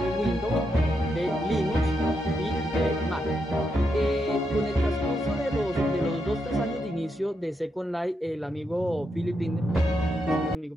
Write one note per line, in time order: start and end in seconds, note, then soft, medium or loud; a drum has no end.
0.00 0.75 C#5 medium
0.00 0.71 G#5 medium
0.24 0.33 A#1 soft
0.24 0.32 A#2 medium
0.24 0.32 A#3 medium
0.49 0.57 A#1 medium
0.49 0.58 A#2 medium
0.49 0.59 F3 medium
0.49 0.60 G#3 medium
0.49 0.59 A#3 medium
0.49 0.58 C#4 medium
0.49 0.59 C#4 medium
0.74 0.82 D#2 medium
0.74 0.83 D#3 medium
0.74 0.99 D#4 medium
0.74 3.75 A#4 medium
0.74 3.72 G5 medium
0.74 taiko medium
0.99 1.07 D#2 medium
0.99 1.09 D#3 medium
0.99 1.08 A#3 soft
1.26 1.35 D#3 medium
1.26 1.35 G3 medium
1.26 1.34 A#3 medium
1.26 1.35 D#4 medium
1.50 1.58 D#2 medium
1.50 1.58 D#3 soft
1.50 1.58 A#3 medium
1.74 1.83 D#2 medium
1.74 1.83 D#3 medium
1.74 1.98 D#4 medium
1.74 taiko medium
2.00 2.08 D#2 soft
2.00 2.09 D#3 soft
2.00 2.09 D#3 medium
2.00 2.09 G3 medium
2.00 2.09 A#3 medium
2.00 2.08 A#3 medium
2.00 2.09 D#4 medium
2.24 2.33 D#2 medium
2.24 2.33 D#3 medium
2.24 2.32 G3 medium
2.50 2.58 D#2 soft
2.50 2.58 D#3 medium
2.50 2.58 A#3 medium
2.74 2.82 D#2 medium
2.74 2.83 D#3 medium
2.74 2.85 D#3 medium
2.74 2.85 G3 medium
2.74 2.84 A#3 medium
2.74 2.98 D#4 medium
2.74 2.84 D#4 medium
2.99 3.07 D#2 medium
2.99 3.08 D#3 soft
2.99 3.08 A#3 medium
3.25 3.33 D#2 soft
3.25 3.33 D#3 medium
3.25 3.33 G3 medium
3.50 3.58 D#2 medium
3.50 3.58 D#3 medium
3.50 3.60 D#3 medium
3.50 3.60 G3 medium
3.50 3.58 A#3 medium
3.50 3.60 A#3 medium
3.50 3.60 D#4 medium
3.75 3.83 C#2 medium
3.75 3.83 C#3 medium
3.75 3.98 F4 medium
3.75 6.72 C#5 medium
3.75 6.73 F5 medium
3.75 taiko medium
4.00 4.09 C#2 medium
4.00 4.08 C#3 medium
4.00 4.09 C#4 soft
4.26 4.35 C#3 medium
4.26 4.35 G#3 medium
4.26 4.36 C#4 medium
4.26 4.36 F4 medium
4.50 4.58 C#2 medium
4.50 4.58 C#3 soft
4.50 4.59 C#4 soft
4.75 4.83 C#2 medium
4.75 4.84 C#3 medium
4.75 4.99 F4 medium
4.75 taiko medium
5.01 5.09 C#2 medium
5.01 5.09 C#3 soft
5.01 5.10 C#3 medium
5.01 5.10 G#3 medium
5.01 5.09 C#4 medium
5.01 5.10 C#4 medium
5.01 5.10 F4 medium
5.25 5.35 C#2 medium
5.25 5.33 C#3 soft
5.25 5.34 G#3 medium
5.51 5.59 C#2 soft
5.51 5.59 C#3 soft
5.51 5.59 C#4 soft
5.75 5.84 C#2 medium
5.75 5.83 C#3 medium
5.75 5.85 C#3 medium
5.75 5.85 G#3 medium
5.75 5.86 C#4 medium
5.75 5.99 F4 medium
5.75 5.86 F4 medium
6.00 6.10 C#2 soft
6.00 6.08 C#3 soft
6.00 6.10 C#4 soft
6.25 6.34 C#2 soft
6.25 6.33 C#3 soft
6.25 6.35 G#3 soft
6.51 6.59 C#2 soft
6.51 6.59 C#3 medium
6.51 6.61 C#3 soft
6.51 6.61 G#3 soft
6.51 6.60 C#4 medium
6.51 6.60 F4 medium
8.26 8.33 A#2 soft
8.34 8.40 A#2 soft
8.41 8.47 A#2 soft
8.48 8.55 A#2 soft
8.56 8.63 A#2 soft
8.64 8.71 A#2 soft
8.72 8.78 A#2 soft
8.80 8.86 A#2 soft
8.87 8.94 A#2 soft
8.95 9.01 A#2 soft
9.02 9.09 A#2 soft
9.10 9.16 A#2 soft
9.17 9.23 A#2 medium
9.25 9.31 A#2 medium
9.32 9.39 A#2 medium
9.40 9.47 A#2 medium
9.48 9.54 A#2 medium
9.55 9.60 A#2 medium
9.62 9.68 A#2 medium
9.69 9.76 A#2 medium
9.75 9.84 D#2 medium
9.75 10.48 D#3 medium
9.75 10.00 D#4 medium
9.75 9.99 C#5 medium
9.75 10.55 F#5 medium
9.75 taiko loud
10.00 10.09 D#2 soft
10.00 10.10 D#2 medium
10.00 10.09 D#4 soft
10.00 10.08 C#5 soft
10.25 10.33 D#2 soft
10.25 10.34 D#2 soft
10.25 10.36 D#3 medium
10.25 10.36 A#3 medium
10.25 10.35 C#4 medium
10.25 10.35 D#4 medium
10.25 10.35 D#4 soft
10.25 10.35 F#4 medium
10.25 10.34 A#4 soft
10.51 10.55 D#2 soft
10.51 10.55 D#2 medium
10.51 10.55 D#4 medium
10.51 10.55 C#5 soft
10.51 taiko low medium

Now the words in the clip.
de Windows, de Linux y de Mac. Eh, con el transcurso de los, de los dos, tres años de inicio de Second Life, el amigo Philip Linden, decirle amigo,